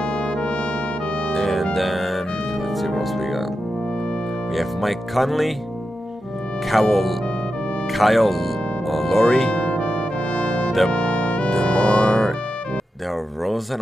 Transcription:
Already playing: D2 G#3 A#3 F4 G#4
0.35 A#4
0.99 D#2 G4 D#5
1.48 D5
1.63 G3 F5
1.80 D#5
1.96 F5
2.12 D5
2.26 C2 D#3 G#3 G#4 D#5
2.59 D5
2.77 A#4
2.92 C5
3.57 A#1 F3 A#3 F4 D5
4.23 A#3
5.23 C4
5.55 A#3
6.22 B1 D3 G3 F4 D5
7.21 D#5
7.52 C2 D#3 G3 D#4 D5
8.17 A#1 D#3 G3 D#4 C5
8.82 A1 D#3 F3 F4 C5
9.78 D5
10.10 A#1 D3 F3 F4 C5
10.73 D3 F3 F4 A#4
11.37 B1 D3 G3 F4 B4
12.33 D5
12.65 C2 D#3 G3 D#4 C5

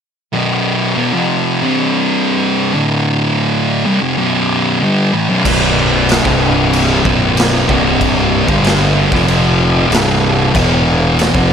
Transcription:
0.33 B1 F#2 B2
0.97 E2 B2
1.13 F2 C3 F3
1.62 C2 G2 C3
2.74 D2 A2 D3
3.86 C2 G2
4.01 F2 C3
4.17 B1 F#2 B2
4.81 G2 D3 G3
5.13 A2 E3
5.29 B1 F#2
5.45 B0 B1 F#2 B2, kick, crash
6.09 snare, crash
6.25 C1 C2 G2 C3, kick
6.73 crash
7.05 B0 B1 F#2 B2, kick
7.37 snare, crash
7.68 C1 C2 G2 C3, kick
8.01 kick, crash
8.48 G1 G2 D3 G3, kick
8.64 snare, crash
9.12 F1 F2 C3 F3, kick, snare
9.28 crash
9.91 C1 C2 G2 C3, snare, crash
10.54 E1 E2 B2 E3, kick, crash
11.19 snare, crash
11.35 F1 F2 C3 F3, kick

